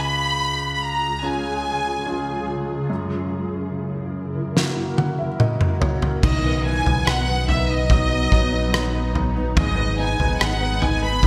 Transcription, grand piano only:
0.00 2.86 C#2 medium
1.23 2.04 C#4 soft
1.23 2.04 F4 soft
1.23 2.04 G#4 soft
2.06 2.87 C#4 soft
2.06 2.88 F4 soft
2.06 2.88 G#4 soft
2.90 6.19 F#2 soft
4.56 5.37 A#3 soft
4.56 5.37 E4 soft
4.56 5.38 F#4 soft
4.97 5.17 F#5 medium
5.19 5.38 E5 soft
5.39 6.20 A#3 soft
5.39 6.21 E4 soft
5.39 6.21 F#4 soft
5.39 5.79 D#5 medium
5.81 6.20 C#5 medium
6.23 9.53 D#3 medium
6.44 6.84 B3 soft
6.65 7.89 F#3 soft
6.86 7.26 B3 soft
7.06 7.46 D#4 soft
7.28 7.68 B3 soft
7.48 8.71 D#4 soft
7.70 8.09 B3 soft
7.90 8.30 F#3 medium
8.11 8.50 B3 soft
8.31 9.53 F#3 soft
8.52 8.92 B3 soft
8.72 9.13 D#4 soft
8.93 9.34 B3 soft
9.15 9.55 D#4 soft
9.35 9.56 B3 soft
9.56 11.26 G#3 medium
9.76 10.18 B4 soft
9.98 10.38 D#4 soft
10.19 10.59 B4 soft
10.39 10.80 D#4 soft
10.61 11.01 B4 soft
10.81 11.22 D#4 soft
11.02 11.26 B4 soft
11.23 11.26 D#4 medium

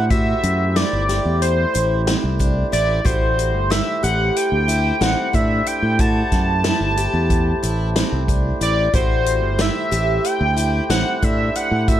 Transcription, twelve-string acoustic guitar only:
0.11 0.65 F#4 medium
0.76 1.03 E4 medium
1.09 1.63 G4 medium
1.74 2.01 E4 medium
2.07 2.34 C4 medium
2.39 2.66 D4 medium
2.72 2.99 E4 medium
3.05 3.59 F#4 medium
3.70 3.97 E4 medium
4.03 4.57 G4 medium
4.68 4.95 E4 medium
5.01 5.28 C4 medium
5.33 5.60 D4 medium
5.67 5.94 E4 medium
5.99 6.53 F#4 medium
6.65 6.92 E4 medium
6.98 7.51 G4 medium
7.63 7.90 E4 medium
7.96 8.23 C4 medium
8.29 8.56 D4 medium
8.61 8.88 E4 medium
8.94 9.47 F#4 medium
9.59 9.86 E4 medium
9.92 10.45 G4 medium
10.57 10.84 E4 medium
10.90 11.17 C4 medium
11.22 11.49 D4 medium
11.56 11.82 E4 medium
11.88 11.99 F#4 medium

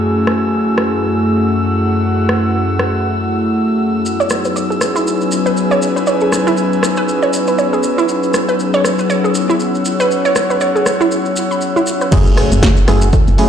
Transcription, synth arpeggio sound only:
4.20 4.27 C#5 loud
4.45 4.55 B4 medium
4.56 4.61 C#5 medium
4.70 4.77 G#4 medium
4.96 5.02 E4 loud
5.46 5.53 B4 loud
5.71 5.78 C#5 loud
5.96 6.06 B4 medium
6.07 6.12 C#5 medium
6.22 6.28 G#4 medium
6.47 6.53 E4 loud
6.97 7.04 B4 loud
7.23 7.29 C#5 medium
7.48 7.57 B4 medium
7.58 7.64 C#5 medium
7.73 7.79 G#4 medium
7.98 8.05 E4 loud
8.49 8.55 B4 loud
8.74 8.80 C#5 loud
8.99 9.09 B4 medium
9.10 9.15 C#5 medium
9.24 9.31 G#4 medium
9.50 9.56 E4 loud
10.00 10.06 B4 loud
10.25 10.32 C#5 loud
10.50 10.60 B4 medium
10.61 10.66 C#5 medium
10.75 10.82 G#4 medium
11.01 11.07 E4 loud
11.51 11.61 B5 medium
11.76 11.80 E4 loud
12.01 12.11 B4 medium
12.12 12.17 A4 medium
12.37 12.46 G#4 medium
12.63 12.68 F#4 medium
12.88 12.97 E4 medium
13.13 13.22 A4 medium
13.38 13.47 G#4 medium

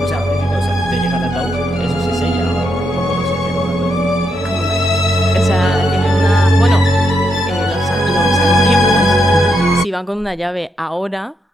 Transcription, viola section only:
0.00 0.84 B3 medium
0.00 0.84 G#4 medium
0.89 4.31 B3 medium
0.89 4.31 G#4 medium
4.33 7.69 C#4 medium
4.33 7.69 A4 medium
7.72 7.92 F#3 medium
7.72 9.86 B4 loud
7.92 8.15 G#3 medium
8.14 8.36 B3 medium
8.35 8.58 D4 medium
8.57 8.81 B3 medium
8.81 9.06 G#3 medium
9.06 9.31 F#3 medium
9.31 9.55 G#3 medium
9.54 9.76 F3 medium
9.78 9.86 G#3 medium

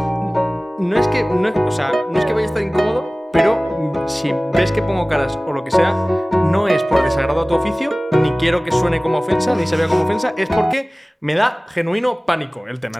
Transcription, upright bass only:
0.00 0.54 A#1 loud
0.96 1.35 G#1 medium
1.56 1.78 G#1 medium
2.15 2.93 D#2 loud
3.35 3.73 C#2 medium
3.94 4.17 C#2 medium
4.54 5.32 G#1 loud
5.73 6.12 F#2 medium
6.32 6.55 F#2 medium
6.92 7.70 C#2 medium
8.12 8.51 B1 medium
8.71 8.94 B1 medium
9.31 10.09 F#2 loud
10.50 10.73 E2 medium

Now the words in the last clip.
No es que. No es, o sea, no es que vaya a estar incómodo, pero mm, si ves que pongo caras o lo que sea, no es por desagrado a tu oficio, ni quiero que suene como ofensa, ni se vea como ofensa, es porque me da genuino pánico el tema.